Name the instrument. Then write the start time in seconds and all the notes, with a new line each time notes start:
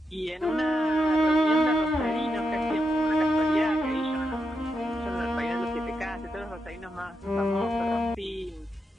horsehead fiddle
0.41 F4
0.49 D#4
2.02 A#3
2.70 D#4
3.83 C4
4.32 A#3
4.55 C4
4.76 A#3
7.24 G3
7.61 A#3